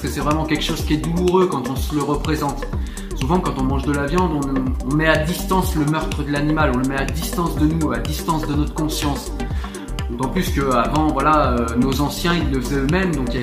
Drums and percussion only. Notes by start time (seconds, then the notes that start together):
0.07 open hi-hat, high tom
0.21 cowbell, cabasa
0.31 finger snap, kick, cabasa
0.45 high tom, cabasa
0.55 open hi-hat
0.69 cross-stick, percussion blips, cabasa
0.79 kick, high tom, cabasa
0.93 cabasa
1.04 open hi-hat, cowbell, percussion blips
1.17 high tom, cabasa
1.27 finger snap, cabasa
1.41 cross-stick, cabasa
1.52 open hi-hat, high tom
1.65 cross-stick, percussion blips, cabasa
1.76 kick, crash
1.90 cowbell
2.00 open hi-hat, high tom
2.14 open hi-hat
2.25 finger snap, kick
2.38 high tom
2.49 open hi-hat
2.62 cross-stick
2.73 kick, high tom
2.87 closed hi-hat
2.97 open hi-hat
3.11 closed hi-hat, high tom
3.21 finger snap, kick, cowbell
3.35 closed hi-hat, percussion blips
3.46 cross-stick, open hi-hat, high tom, percussion blips
3.59 closed hi-hat
3.70 kick
3.83 closed hi-hat, high tom, percussion blips
3.94 open hi-hat
4.08 open hi-hat
4.18 finger snap, kick, high tom
4.42 open hi-hat
4.56 cross-stick, high tom, cowbell
4.67 kick, percussion blips
4.80 closed hi-hat
4.91 open hi-hat, high tom
5.15 finger snap, kick
5.29 cross-stick, closed hi-hat, high tom
5.39 open hi-hat
5.53 closed hi-hat, percussion blips
5.63 kick, high tom
5.88 open hi-hat, cowbell
6.01 open hi-hat, high tom
6.12 finger snap, kick
6.36 open hi-hat, high tom
6.50 cross-stick
6.60 kick
6.74 closed hi-hat, high tom
6.84 open hi-hat
6.98 closed hi-hat
7.08 finger snap, kick, high tom
7.22 closed hi-hat, cowbell, percussion blips
7.33 cross-stick, open hi-hat, percussion blips
7.46 closed hi-hat, high tom
7.57 kick
7.70 closed hi-hat, percussion blips
7.81 open hi-hat, high tom
7.95 open hi-hat
8.05 finger snap, kick
8.19 high tom
8.29 open hi-hat
8.43 cross-stick
8.54 kick, high tom, cowbell, percussion blips
8.67 closed hi-hat
8.78 open hi-hat
8.91 high tom
9.02 finger snap, kick
9.16 cross-stick, closed hi-hat
9.26 open hi-hat, high tom
9.40 closed hi-hat, percussion blips
9.50 kick
9.64 cowbell
9.75 open hi-hat, high tom
9.88 open hi-hat
9.99 finger snap, kick
10.12 high tom
10.23 open hi-hat
10.37 cross-stick
10.47 kick, high tom
10.61 closed hi-hat
10.71 open hi-hat
10.85 closed hi-hat, high tom
10.96 finger snap, kick, cowbell
11.09 closed hi-hat, percussion blips
11.20 cross-stick, open hi-hat, high tom, percussion blips
11.33 closed hi-hat
11.44 kick
11.58 closed hi-hat, high tom, percussion blips
11.68 open hi-hat
11.82 open hi-hat
11.92 finger snap, kick, high tom
12.16 open hi-hat
12.30 cross-stick, high tom, cowbell
12.41 kick, percussion blips
12.54 closed hi-hat
12.65 open hi-hat, high tom
12.89 finger snap, kick
13.03 cross-stick, closed hi-hat, high tom
13.13 open hi-hat
13.27 closed hi-hat, percussion blips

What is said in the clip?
que c'est vraiment quelque chose qui est douloureux quand on se le représente. Souvent, quand on mange de la viande, on, met à distance le meurtre de l'animal, on le met à distance de nous, à distance de notre conscience. D'autant plus qu'avant, voilà, euh, nos anciens, ils le faisaient eux-mêmes, donc il n'y